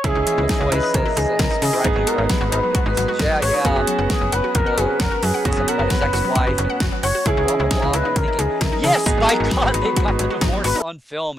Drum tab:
HH |xxxxxxxo|xxxxxxxo|xxxxxxxo|xxxoxxxo|
SD |--o---o-|--o---o-|--o---o-|--o---o-|
BD |o-o-o-o-|o-o-o-o-|o-o-o-o-|o-o-o-o-|

HH |xxxxxxxo|xxxxxxxo|
SD |--o---o-|--o---o-|
BD |o-o-o-o-|o-o-o-o-|